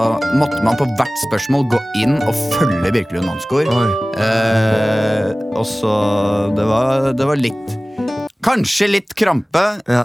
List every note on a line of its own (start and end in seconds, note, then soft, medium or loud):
0.00 0.19 D2 medium
0.04 0.70 D4 medium
0.22 0.53 F2 medium
0.22 0.50 F5 loud
0.51 0.72 E2 medium
0.51 0.70 F5 medium
0.72 1.18 D2 medium
0.72 1.05 F#5 medium
1.05 1.36 A#5 medium
1.23 1.68 D3 medium
1.38 1.72 A5 medium
1.52 2.69 F#4 medium
1.71 2.17 A2 medium
1.71 2.19 F#5 loud
2.03 2.69 D4 medium
2.20 2.50 A2 medium
2.20 2.52 F#5 medium
2.51 2.69 B2 medium
2.51 2.71 D5 medium
2.70 3.16 C3 medium
2.70 3.22 E5 medium
3.21 3.67 E3 medium
3.21 3.63 C5 medium
3.50 4.67 G4 medium
3.65 3.71 C#5 medium
3.70 4.16 G2 medium
3.70 4.20 D5 medium
4.01 4.68 E4 medium
4.20 4.50 B2 medium
4.20 5.66 E5 medium
4.50 4.70 A2 medium
4.71 5.16 G2 medium
4.71 5.19 D3 medium
4.71 6.68 B3 medium
4.71 5.51 D4 medium
5.20 5.66 D3 medium
5.52 6.01 D4 medium
5.70 6.16 D2 medium
6.01 7.98 D4 medium
6.20 6.50 F2 medium
6.50 6.69 E2 medium
6.70 7.15 D2 medium
7.20 7.65 D3 medium
7.50 8.27 F#4 medium
7.67 8.14 A2 medium
7.98 8.08 B3 medium
8.08 8.27 D4 medium
8.17 8.27 D3 medium